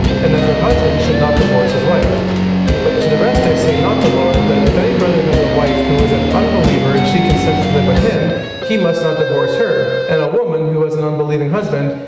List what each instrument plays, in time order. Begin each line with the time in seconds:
0.04 picked electric bass C1, distorted electric guitar C2 G2 C3, lead electric guitar C5, kick, ride
0.38 lead electric guitar D#5, snare, ride
0.70 picked electric bass D#1, distorted electric guitar D#2 A#2 D#3, kick, ride
1.04 lead electric guitar D5, ride
1.37 picked electric bass G1, distorted electric guitar G2 D3 G3, kick, snare, ride
1.69 lead electric guitar C5, ride
2.02 picked electric bass F#1, distorted electric guitar F#2 C#3 F#3, kick, ride
2.36 ride
2.67 picked electric bass G#1, distorted electric guitar G#2 D#3 G#3, lead electric guitar C5, kick, ride
3.01 lead electric guitar D#5, ride
3.35 picked electric bass F1, distorted electric guitar F2 C3 F3, kick, ride
3.64 lead electric guitar F5
3.68 ride
4.01 snare, ride
4.34 picked electric bass G#1, distorted electric guitar G#2 D#3 G#3, kick, ride
4.66 picked electric bass F#1, distorted electric guitar F#2 C#3, kick, ride
4.70 distorted electric guitar F#3
5.00 ride
5.33 picked electric bass C1, distorted electric guitar C2 G2 C3, lead electric guitar D#5, kick, ride
5.66 lead electric guitar F5, ride
5.98 picked electric bass D#1, distorted electric guitar D#2 A#2 D#3, kick, ride
6.31 lead electric guitar D#5, ride
6.64 picked electric bass G1, distorted electric guitar G2 D3 G3, lead electric guitar F5, kick, snare, ride
6.96 lead electric guitar F#5, ride
7.30 picked electric bass F#1, distorted electric guitar F#2 C#3 F#3, kick, ride
7.63 lead electric guitar F5, ride
7.95 lead electric guitar C5, kick, crash
8.29 lead electric guitar C#5
8.63 lead electric guitar C5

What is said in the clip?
and that the husband should not divorce his wife. But to the rest I say, not the Lord, that if any brother has a wife who is an unbeliever and she consents to live with him, he must not divorce her. And a woman who has an unbelieving husband